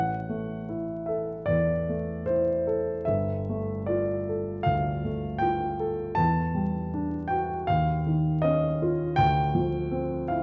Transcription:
Already playing: A1 F#5
0.29 A3
0.69 E4
1.06 A4 E5
1.46 E2 D5
1.89 A3
2.26 E4 C5
2.67 A4
3.05 G1 E5
3.49 A3
3.86 F4 D5
4.29 A4
4.63 D2 F5
5.05 A3
5.38 F4 G5
5.80 A4
6.15 E2 A5
6.55 G3
6.94 D4
7.28 F#4 G5
7.67 D#2 F5
8.06 D#3
8.42 C#4 D#5
8.82 F4
9.16 D2 G5
9.55 F3
9.91 C4
10.28 E4 F5

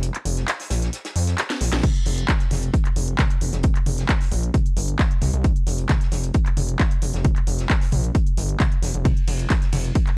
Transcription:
Already playing: F1
0.03 closed hi-hat
0.15 clap, closed hi-hat
0.25 F1, closed hi-hat, open hi-hat
0.37 snare, closed hi-hat
0.48 snare, clap, closed hi-hat
0.60 snare, open hi-hat
0.70 A#1, snare, closed hi-hat, open hi-hat
0.82 snare, closed hi-hat
0.93 snare, closed hi-hat
1.05 snare, closed hi-hat
1.15 F2, snare, open hi-hat
1.27 snare, closed hi-hat
1.38 snare, clap, closed hi-hat
1.50 snare, closed hi-hat
1.61 A#1, snare, closed hi-hat, open hi-hat
1.72 A#1, snare, closed hi-hat
1.83 kick, closed hi-hat, mid tom, crash
1.95 closed hi-hat
2.05 F1, closed hi-hat, open hi-hat
2.17 closed hi-hat
2.28 kick, snare, clap, closed hi-hat
2.40 snare, closed hi-hat
2.50 F1, snare, closed hi-hat, open hi-hat, mid tom
2.62 closed hi-hat
2.74 kick, closed hi-hat
2.85 clap, closed hi-hat
2.96 F1, closed hi-hat, open hi-hat
3.08 closed hi-hat
3.19 kick, snare, clap, closed hi-hat, mid tom
3.30 closed hi-hat
3.41 F1, closed hi-hat, open hi-hat
3.52 F1, snare, closed hi-hat
3.63 kick, closed hi-hat
3.75 clap, closed hi-hat
3.86 F1, closed hi-hat, open hi-hat, mid tom
3.98 snare, closed hi-hat
4.09 kick, snare, clap, closed hi-hat
4.21 snare, open hi-hat
4.31 A#1, closed hi-hat, open hi-hat
4.43 closed hi-hat
4.54 kick, closed hi-hat, mid tom
4.66 closed hi-hat
4.77 G1, closed hi-hat, open hi-hat
4.88 closed hi-hat
4.99 kick, snare, clap, closed hi-hat
5.11 closed hi-hat
5.21 C2, snare, closed hi-hat, open hi-hat, mid tom
5.33 C2, closed hi-hat
5.44 kick, closed hi-hat
5.56 closed hi-hat
5.67 F1, closed hi-hat, open hi-hat
5.78 closed hi-hat
5.89 kick, snare, clap, closed hi-hat, mid tom
6.01 snare, closed hi-hat
6.11 F1, snare, closed hi-hat, open hi-hat
6.24 closed hi-hat
6.34 kick, closed hi-hat
6.46 clap, closed hi-hat
6.57 F1, closed hi-hat, open hi-hat, mid tom
6.69 closed hi-hat
6.79 kick, snare, clap, closed hi-hat
6.91 closed hi-hat
7.02 F1, closed hi-hat, open hi-hat
7.14 F1, snare, closed hi-hat
7.25 kick, closed hi-hat, mid tom
7.36 clap, closed hi-hat
7.47 F1, closed hi-hat, open hi-hat
7.59 snare, closed hi-hat
7.70 kick, snare, clap, closed hi-hat
7.81 snare, open hi-hat
7.92 A#1, closed hi-hat, open hi-hat, mid tom
8.04 closed hi-hat
8.15 kick, closed hi-hat
8.27 closed hi-hat
8.37 G1, closed hi-hat, open hi-hat
8.49 closed hi-hat
8.59 kick, snare, clap, closed hi-hat, mid tom
8.72 closed hi-hat
8.82 F1, snare, closed hi-hat, open hi-hat
8.94 F1, closed hi-hat
9.05 kick, closed hi-hat, mid tom, ride
9.17 closed hi-hat
9.27 F1, closed hi-hat, open hi-hat, ride
9.39 closed hi-hat
9.50 kick, snare, clap, closed hi-hat, ride
9.62 snare, closed hi-hat
9.72 F1, snare, closed hi-hat, open hi-hat, mid tom, ride
9.85 closed hi-hat
9.95 kick, closed hi-hat, ride
10.07 clap, closed hi-hat

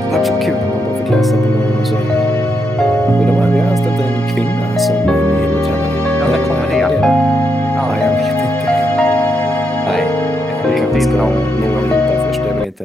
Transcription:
Already playing: G#2 C3 F3 G#3 A#3 C4 F4 G4 A#4 C5 F5
0.13 G4 C5 D#5
1.09 A2 C3 D#3 A3 D#4 F#4 C5
1.14 D#4
2.10 D#5
2.79 G#4 C#5 F5
3.07 A#2 F3 A#3 C#4 G#4
4.76 D#5
5.04 D#2 D#3 G3 A#3 C#4 F4 G4
5.08 G4 A#4 C#5
6.05 C#5
6.73 D#5
6.97 G#2 D#3
7.02 D#3 A#3 C4 G#4 C5 F5 G#5
7.08 F5
8.01 D#5
8.68 F5
8.98 D#5 F5 A#5
9.89 A4
9.97 A#4
10.64 D#4 F#4 C5
10.90 C2 C3 D#3 A#3 D#4 F#4
11.91 D#5
12.60 C5

